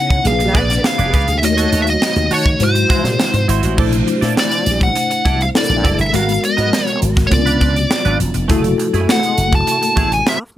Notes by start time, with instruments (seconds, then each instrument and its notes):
Already playing: slap bass C#3, tine electric piano B3 D#4 E4 C#5, lead electric guitar F#5
0.10 muted clean electric guitar stroke, kick, closed hi-hat
0.24 slap bass A#1, tine electric piano A#3 C#4 G#4 B4, lead electric guitar F5, closed hi-hat
0.32 tine electric piano D4
0.39 muted clean electric guitar stroke, closed hi-hat
0.53 slap bass A#1, clean electric guitar G#4 B4 D5, lead electric guitar D5, kick, snare, closed hi-hat
0.68 muted clean electric guitar stroke, snare, closed hi-hat
0.83 lead electric guitar F5, muted clean electric guitar stroke, snare
0.98 slap bass F1, clean electric guitar G#4 B4 D5, closed hi-hat
1.13 slap bass C#2, clean electric guitar G#4 B4 D5, kick, closed hi-hat
1.28 slap bass D2, muted clean electric guitar stroke, closed hi-hat
1.38 lead electric guitar E5
1.42 slap bass D#2, tine electric piano A3 D#4 F#4 C#5, lead electric guitar D#5, muted clean electric guitar stroke, closed hi-hat
1.57 clean electric guitar F#4 A4 C#5, closed hi-hat
1.72 slap bass D#2, clean electric guitar F#4 A4 C#5, closed hi-hat
1.82 lead electric guitar E5
1.87 lead electric guitar D#5, muted clean electric guitar stroke, closed hi-hat
2.02 muted clean electric guitar stroke, snare
2.16 slap bass D#2, muted clean electric guitar stroke, closed hi-hat
2.31 slap bass D#3, clean electric guitar F#4 A4 C#5, lead electric guitar C#5, open hi-hat
2.45 muted clean electric guitar stroke, kick
2.59 slap bass G#2, tine electric piano G#3 E4 F#4 C5, closed hi-hat
2.64 lead electric guitar C5
2.75 muted clean electric guitar stroke, closed hi-hat
2.89 clean electric guitar E4 F#4 C5, kick, snare, closed hi-hat
3.04 slap bass A#2, muted clean electric guitar stroke, snare, closed hi-hat
3.19 muted clean electric guitar stroke, snare
3.34 slap bass G#2, muted clean electric guitar stroke, closed hi-hat
3.48 slap bass G#1, clean electric guitar E4 F#4 C5, closed hi-hat
3.63 slap bass A1, clean electric guitar E4 F#4 C5, closed hi-hat
3.77 slap bass A#1, tine electric piano A3 D4 E4 C5, clean electric guitar E4 A4 D5, kick, crash
3.92 muted clean electric guitar stroke, closed hi-hat
4.07 muted clean electric guitar stroke, closed hi-hat
4.21 slap bass A#2, clean electric guitar E4 A4 D5, snare, closed hi-hat
4.37 lead electric guitar D5, muted clean electric guitar stroke, snare
4.51 muted clean electric guitar stroke, closed hi-hat
4.66 slap bass A#1, closed hi-hat
4.81 lead electric guitar F#5, muted clean electric guitar stroke, kick, closed hi-hat
4.95 muted clean electric guitar stroke, closed hi-hat
5.10 muted clean electric guitar stroke, closed hi-hat
5.25 slap bass C2, clean electric guitar E4 A4 D5, kick, closed hi-hat
5.40 lead electric guitar F5, muted clean electric guitar stroke, closed hi-hat
5.55 tine electric piano D4 E4 A4, lead electric guitar D5, snare
5.62 tine electric piano A#4
5.69 slap bass A#1, muted clean electric guitar stroke, closed hi-hat
5.84 slap bass F#1, clean electric guitar E4 A4 D5, kick, closed hi-hat
5.99 slap bass G1, lead electric guitar E5, muted clean electric guitar stroke, closed hi-hat
6.13 slap bass G#1, tine electric piano G#3 B3 F#4 A#4, clean electric guitar B3 F#4 A#4, lead electric guitar F5, closed hi-hat
6.28 muted clean electric guitar stroke, closed hi-hat
6.43 lead electric guitar D#5, muted clean electric guitar stroke, closed hi-hat
6.57 slap bass G#2, clean electric guitar B3 F#4 A#4, closed hi-hat
6.72 muted clean electric guitar stroke, snare
6.87 lead electric guitar C#5, muted clean electric guitar stroke, closed hi-hat
7.02 slap bass G#1, closed hi-hat
7.16 muted clean electric guitar stroke, kick, snare, closed hi-hat
7.27 tine electric piano B3, lead electric guitar C#5
7.31 slap bass C#2, tine electric piano D4 F4 C5, lead electric guitar D5, muted clean electric guitar stroke, kick, closed hi-hat
7.39 tine electric piano C#4
7.46 clean electric guitar D4 F4 B4, closed hi-hat
7.61 slap bass C#2, clean electric guitar D4 F4 B4, kick, closed hi-hat
7.75 muted clean electric guitar stroke, closed hi-hat
7.90 muted clean electric guitar stroke, snare
8.05 slap bass G#1, clean electric guitar D4 F4 B4, closed hi-hat
8.19 slap bass E1, muted clean electric guitar stroke, closed hi-hat
8.34 slap bass F1, muted clean electric guitar stroke, closed hi-hat
8.48 slap bass F#1, tine electric piano A3 E4 F#4 A4, clean electric guitar A3 E4 G#4, kick, closed hi-hat
8.64 muted clean electric guitar stroke, closed hi-hat
8.79 muted clean electric guitar stroke, closed hi-hat
8.93 slap bass F#2, clean electric guitar A3 E4 G#4, closed hi-hat
9.08 lead electric guitar F#5, muted clean electric guitar stroke, snare
9.23 muted clean electric guitar stroke, closed hi-hat
9.38 slap bass F#1, closed hi-hat
9.53 lead electric guitar A5, muted clean electric guitar stroke, kick, closed hi-hat
9.67 muted clean electric guitar stroke, closed hi-hat
9.82 muted clean electric guitar stroke, closed hi-hat
9.96 slap bass A1, clean electric guitar A3 E4 G#4, kick, closed hi-hat
10.11 lead electric guitar G#5, muted clean electric guitar stroke, closed hi-hat
10.27 lead electric guitar E5, snare